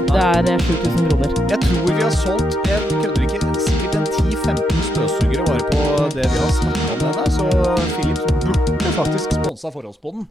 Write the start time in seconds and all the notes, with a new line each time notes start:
Already playing: C4 F4 A#4
0.08 A#1, kick, closed hi-hat
0.21 closed hi-hat
0.34 A#1, closed hi-hat
0.47 closed hi-hat
0.59 A#1, kick, snare, closed hi-hat
0.72 closed hi-hat
0.85 A#2, closed hi-hat
0.98 closed hi-hat
1.10 A#1, kick, closed hi-hat
1.24 closed hi-hat
1.36 A#1, closed hi-hat
1.49 closed hi-hat
1.62 A#1, kick, snare, closed hi-hat
1.74 closed hi-hat
1.87 D#3 D#4 G4 A#4, closed hi-hat
2.00 closed hi-hat
2.13 kick, closed hi-hat
2.26 closed hi-hat
2.39 D#2, closed hi-hat
2.52 closed hi-hat
2.65 D#2, kick, snare, closed hi-hat
2.77 closed hi-hat
2.90 D#3, closed hi-hat
3.03 closed hi-hat
3.16 D#2, kick, closed hi-hat
3.29 closed hi-hat
3.41 D#2, closed hi-hat
3.54 closed hi-hat
3.67 D#2, kick, snare, closed hi-hat
3.80 closed hi-hat
3.93 D#3, closed hi-hat
4.06 closed hi-hat
4.18 D#2, kick, closed hi-hat
4.31 closed hi-hat
4.44 D#2, closed hi-hat
4.57 closed hi-hat
4.70 D#2, kick, snare, closed hi-hat
4.82 closed hi-hat
4.95 D#3, closed hi-hat
5.08 closed hi-hat
5.21 D#2, kick, closed hi-hat
5.34 closed hi-hat
5.46 D#2, closed hi-hat
5.59 closed hi-hat
5.72 D#2, kick, snare, closed hi-hat
5.85 closed hi-hat
5.98 D#3, closed hi-hat
6.11 closed hi-hat
6.23 D#2 D#4 F#4 A#4, kick, closed hi-hat, crash
6.36 D#2, closed hi-hat
6.49 kick, closed hi-hat
6.62 D#2, closed hi-hat
6.75 D#2, snare, closed hi-hat
6.87 closed hi-hat
7.00 D#3, closed hi-hat
7.13 closed hi-hat
7.26 D#2, kick, closed hi-hat
7.39 D#3, closed hi-hat
7.51 D#2, kick, closed hi-hat
7.64 closed hi-hat
7.77 D#2, snare, closed hi-hat
7.90 closed hi-hat
8.03 D#2, closed hi-hat
8.16 closed hi-hat
8.28 D#2, kick, closed hi-hat
8.41 D#2, closed hi-hat
8.54 kick, closed hi-hat
8.67 D#2, closed hi-hat
8.80 D#2, snare, closed hi-hat
8.92 closed hi-hat
9.05 D#3, closed hi-hat
9.18 closed hi-hat
9.31 D#2, closed hi-hat
9.44 D#3, closed hi-hat